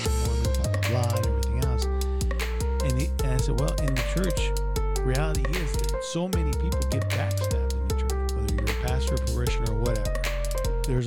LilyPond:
<<
  \new Staff \with { instrumentName = "Grand piano" } { \time 4/4 \key c \dorian \tempo 4 = 153 a'8 bes'8 c''8 ees''8 d''8. c''16 bes'4 | a'8 g'4. a'8 bes'8 c''8 r8 | a'8 bes'8 c''8 ees''8 d''8. c''16 bes'4 | a'8 g'4. a'8 bes'8 c''8 r8 |
a'8 bes'8 c''8 ees''8 d''8. c''16 bes'4 | a'8 g'4. a'8 bes'8 c''8 r8 | a'8 bes'8 c''8 ees''8 d''8. c''16 bes'4 | }
  \new Staff \with { instrumentName = "808-style bass" } { \clef bass \time 4/4 \key c \dorian c,8 c,8 c,8 g,4. c,4 | c,4. bes,,4 c,4. | g,,8 g,,8 g,,8 g,,4. g,,4 | g,,4. g,,4 g,,8 r4 |
c,8 c,8 c,8 g,4. c,4 | c,4. bes,,4 c,4. | f,,8 f,,8 f,,8 f,,4. f,,4 | }
  \new DrumStaff \with { instrumentName = "Drums" } \drummode { \time 4/4 <cymc hh>8 hh8 hh16 hh16 hh16 <hh ss>16 \tuplet 3/2 { <hc hh>16 r16 r16 hh16 hh16 hh16 } hh8 hh8 | hh8 hh8 hh8 hh16 ss16 <hc hh>8 hh8 hh16 hh16 hho8 | hh8 hh8 hh16 hh16 hh16 <hh ss>16 \tuplet 3/2 { <hc hh>16 r16 r16 hh16 hh16 hh16 } hh8 hh8 | hh8 hh8 hh8 hh16 ss16 <hc hh>8 hh32 hh32 hh32 hh32 r4 |
hh8 hh8 hh16 hh16 hh16 <hh ss>16 \tuplet 3/2 { <hc hh>16 r16 r16 hh16 hh16 hh16 } hh8 hh8 | hh8 hh8 hh8 hh16 ss16 <hc hh>8 hh8 hh16 hh16 hho8 | hh8 hh8 hh16 hh16 hh16 <hh ss>16 \tuplet 3/2 { <hc hh>16 r16 r16 hh16 hh16 hh16 } hh8 hh8 | }
>>